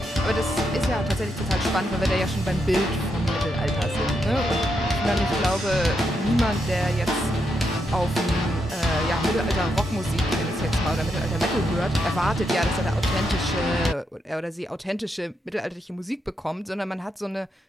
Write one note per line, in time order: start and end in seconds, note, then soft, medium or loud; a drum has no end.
0.00 5.41 D4 medium
0.00 5.42 A4 medium
0.00 1.08 D5 loud
0.00 5.41 F5 medium
0.00 open hi-hat medium
0.16 0.54 D#1 medium
0.16 0.56 D#2 medium
0.16 0.57 A#2 medium
0.16 0.57 D#3 loud
0.16 kick loud
0.56 0.69 D1 medium
0.56 0.70 D2 medium
0.56 0.71 A2 medium
0.56 snare loud
0.56 open hi-hat medium
0.70 0.82 D1 medium
0.70 0.83 D2 medium
0.70 0.84 A2 medium
0.83 0.96 D1 loud
0.83 0.96 D2 medium
0.83 0.96 A2 medium
0.83 kick loud
0.97 1.10 D1 medium
0.97 1.09 D2 medium
0.97 1.11 A2 medium
1.10 muted distorted electric guitar stroke medium
1.10 muted fingered electric bass stroke soft
1.10 muted overdriven electric guitar stroke medium
1.10 kick loud
1.10 open hi-hat medium
1.38 1.50 D1 medium
1.38 1.51 D2 medium
1.38 1.51 A2 medium
1.51 1.64 D1 loud
1.51 1.65 D2 medium
1.51 1.65 A2 loud
1.51 kick loud
1.64 1.78 D1 medium
1.64 1.79 D2 medium
1.64 1.79 A2 medium
1.64 snare loud
1.64 open hi-hat medium
1.79 muted distorted electric guitar stroke medium
1.79 muted fingered electric bass stroke soft
1.79 muted overdriven electric guitar stroke medium
1.92 2.05 D1 medium
1.92 2.06 D2 medium
1.92 2.06 A2 medium
2.05 2.18 D#1 loud
2.05 2.19 D#2 medium
2.05 2.19 A#2 medium
2.05 kick loud
2.19 2.45 D1 medium
2.19 2.41 D2 medium
2.19 2.42 A2 medium
2.19 open hi-hat medium
2.46 2.71 D1 medium
2.46 2.68 D2 medium
2.46 2.68 A2 medium
2.73 2.86 G1 loud
2.73 2.86 G2 medium
2.73 2.87 D3 loud
2.73 snare loud
2.73 open hi-hat medium
2.86 2.99 D1 medium
2.86 3.00 D2 medium
2.86 3.00 A2 medium
3.00 3.13 D1 medium
3.00 3.13 D2 medium
3.00 3.13 A2 medium
3.14 3.27 D1 medium
3.14 3.26 D2 medium
3.14 3.25 A2 medium
3.26 3.40 A1 medium
3.26 3.40 A2 medium
3.26 3.40 E3 loud
3.26 3.81 D5 loud
3.26 kick medium
3.41 muted fingered electric bass stroke soft
3.41 muted distorted electric guitar stroke medium
3.41 muted overdriven electric guitar stroke medium
3.41 kick medium
3.54 3.67 D1 medium
3.54 3.68 D2 medium
3.54 3.68 A2 medium
3.68 3.81 D1 medium
3.68 3.81 D2 medium
3.68 3.82 A2 medium
3.68 kick medium
3.81 4.08 C5 medium
3.81 muted distorted electric guitar stroke medium
3.81 muted fingered electric bass stroke soft
3.81 muted overdriven electric guitar stroke medium
3.81 kick medium
3.95 4.08 D1 medium
3.95 4.08 D2 medium
3.95 4.08 A2 loud
4.09 4.34 D1 medium
4.09 4.31 D2 medium
4.09 4.31 A2 medium
4.09 4.36 D5 loud
4.09 kick medium
4.23 kick medium
4.35 4.61 D#1 medium
4.35 4.63 D#2 loud
4.35 4.63 A#2 loud
4.35 4.64 D#3 loud
4.35 5.42 F5 loud
4.50 snare medium
4.63 4.75 G1 loud
4.63 4.76 G2 medium
4.63 4.77 D3 medium
4.63 kick medium
4.76 4.89 D1 loud
4.76 4.90 D2 medium
4.76 4.91 A2 loud
4.90 5.02 F1 medium
4.90 5.03 F2 medium
4.90 5.04 C3 loud
4.90 kick loud
5.03 5.16 D1 medium
5.03 5.17 D2 medium
5.03 5.18 A2 loud
5.03 snare medium
5.17 5.29 C2 medium
5.17 5.31 C3 medium
5.17 5.32 G3 loud
5.17 kick loud
5.30 5.43 D1 medium
5.30 5.45 D2 medium
5.30 5.45 A2 loud
5.30 snare medium
5.44 13.94 D4 medium
5.44 13.94 A4 medium
5.44 13.94 E5 medium
5.44 muted fingered electric bass stroke soft
5.44 muted distorted electric guitar stroke medium
5.44 muted overdriven electric guitar stroke medium
5.44 kick loud
5.44 crash loud
5.71 5.84 D1 medium
5.71 5.85 D2 medium
5.71 5.86 A2 medium
5.85 5.97 D1 loud
5.85 5.99 D2 loud
5.85 5.99 A2 loud
5.85 kick loud
5.97 6.11 D1 medium
5.97 6.13 D2 medium
5.97 6.13 A2 medium
5.97 snare loud
5.97 open hi-hat medium
6.12 muted fingered electric bass stroke soft
6.12 muted distorted electric guitar stroke medium
6.12 muted overdriven electric guitar stroke medium
6.25 6.38 D1 medium
6.25 6.39 D2 medium
6.25 6.40 A2 medium
6.39 6.51 D#1 medium
6.39 6.53 D#2 medium
6.39 6.53 A#2 loud
6.39 kick loud
6.52 6.77 D1 medium
6.52 6.75 D2 medium
6.52 6.75 A2 medium
6.52 open hi-hat medium
6.78 7.04 D1 medium
6.78 7.03 D2 medium
6.78 7.03 A2 medium
7.06 7.18 G1 loud
7.06 7.20 G2 medium
7.06 7.21 D3 loud
7.06 snare loud
7.06 open hi-hat medium
7.19 7.32 D1 medium
7.19 7.34 D2 medium
7.19 7.34 A2 medium
7.33 7.46 D1 medium
7.33 7.48 D2 medium
7.33 7.49 A2 medium
7.46 7.60 D1 medium
7.46 7.62 D2 medium
7.46 7.62 A2 medium
7.61 7.73 A1 loud
7.61 7.75 A2 loud
7.61 7.76 E3 loud
7.61 kick loud
7.61 open hi-hat medium
7.74 muted fingered electric bass stroke soft
7.74 muted distorted electric guitar stroke medium
7.74 muted overdriven electric guitar stroke medium
7.87 7.99 D1 medium
7.91 8.03 D2 medium
7.91 8.04 A2 medium
8.00 8.14 D1 medium
8.04 8.17 D2 medium
8.04 8.17 A2 medium
8.14 muted fingered electric bass stroke soft
8.14 muted distorted electric guitar stroke medium
8.14 snare loud
8.14 open hi-hat medium
8.18 muted overdriven electric guitar stroke medium
8.29 8.40 D1 medium
8.29 8.43 D2 loud
8.29 8.44 A2 loud
8.29 kick loud
8.40 8.67 D1 medium
8.45 8.65 D2 medium
8.45 8.66 A2 medium
8.70 open hi-hat medium
8.83 9.21 D#1 loud
8.83 9.24 D#2 loud
8.83 9.24 A#2 medium
8.83 9.25 D#3 loud
8.83 kick loud
9.23 9.36 D1 medium
9.23 9.38 D2 medium
9.23 9.39 A2 medium
9.23 snare loud
9.23 open hi-hat medium
9.37 9.50 D1 medium
9.37 9.52 D2 medium
9.37 9.52 A2 medium
9.51 9.63 D1 loud
9.51 9.65 D2 loud
9.51 9.65 A2 loud
9.51 kick loud
9.64 9.77 D1 medium
9.64 9.79 D2 medium
9.64 9.79 A2 medium
9.77 muted fingered electric bass stroke soft
9.77 muted distorted electric guitar stroke medium
9.77 muted overdriven electric guitar stroke medium
9.77 kick loud
9.77 open hi-hat medium
10.04 10.18 D1 medium
10.04 10.18 D2 medium
10.04 10.20 A2 medium
10.18 10.31 D1 loud
10.18 10.32 D2 medium
10.18 10.33 A2 loud
10.18 kick loud
10.31 10.44 D1 medium
10.31 10.46 D2 medium
10.31 10.47 A2 medium
10.31 snare loud
10.31 open hi-hat medium
10.45 muted fingered electric bass stroke soft
10.45 muted distorted electric guitar stroke medium
10.45 muted overdriven electric guitar stroke medium
10.58 10.72 D1 medium
10.58 10.74 D2 medium
10.58 10.74 A2 medium
10.73 10.85 D#1 medium
10.73 10.87 D#2 medium
10.73 10.87 A#2 loud
10.73 kick loud
10.86 11.12 D1 medium
10.86 11.09 D2 medium
10.86 11.09 A2 medium
10.86 open hi-hat medium
11.13 11.39 D1 medium
11.13 11.36 D2 medium
11.13 11.36 A2 medium
11.40 11.53 G1 medium
11.40 11.54 G2 medium
11.40 11.55 D3 loud
11.40 snare loud
11.40 open hi-hat medium
11.54 11.67 D1 medium
11.54 11.68 D2 medium
11.54 11.68 A2 medium
11.68 11.81 D1 medium
11.68 11.81 D2 medium
11.68 11.81 A2 medium
11.81 11.94 D1 medium
11.81 11.95 D2 medium
11.81 11.94 A2 medium
11.95 12.08 A1 medium
11.95 12.08 A2 loud
11.95 12.08 E3 loud
11.95 kick loud
11.95 open hi-hat medium
12.08 muted fingered electric bass stroke soft
12.08 muted distorted electric guitar stroke medium
12.08 muted overdriven electric guitar stroke medium
12.22 12.35 D1 medium
12.22 12.35 D2 medium
12.22 12.35 A2 medium
12.36 12.48 D1 medium
12.36 12.49 D2 medium
12.36 12.50 A2 medium
12.48 muted fingered electric bass stroke soft
12.48 muted distorted electric guitar stroke medium
12.48 muted overdriven electric guitar stroke medium
12.48 snare loud
12.48 open hi-hat medium
12.63 12.76 D1 loud
12.63 12.76 D2 medium
12.63 12.77 A2 loud
12.63 kick loud
12.76 13.02 D1 medium
12.76 12.99 D2 medium
12.76 12.99 A2 medium
13.03 13.29 D#1 medium
13.03 13.30 D#2 medium
13.03 13.31 A#2 loud
13.03 13.31 D#3 loud
13.03 kick loud
13.03 open hi-hat medium
13.31 13.43 G1 loud
13.31 13.44 G2 medium
13.31 13.45 D3 loud
13.31 kick loud
13.44 13.56 D1 medium
13.44 13.58 D2 medium
13.44 13.58 A2 medium
13.57 13.70 F1 medium
13.57 13.71 F2 loud
13.57 13.72 C3 loud
13.57 high tom medium
13.70 13.84 D1 medium
13.70 13.85 D2 medium
13.70 13.86 A2 loud
13.85 13.94 C2 loud
13.85 13.94 C3 medium
13.85 13.94 G3 loud
13.85 kick loud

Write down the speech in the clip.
Aber das ist ja tatsächlich total spannend, weil wir da ja schon beim Bild vom Mittelalter sind. Ne? Und ich meine, ich glaube, niemand, der jetzt auf dem äh, ja, Mittelalter-Rockmusik, nenne ich es jetzt mal, oder Mittelalter-Metal hört, erwartet ja, dass er da authentische oder sie authentische mittelalterliche Musik bekommt, sondern man hat so eine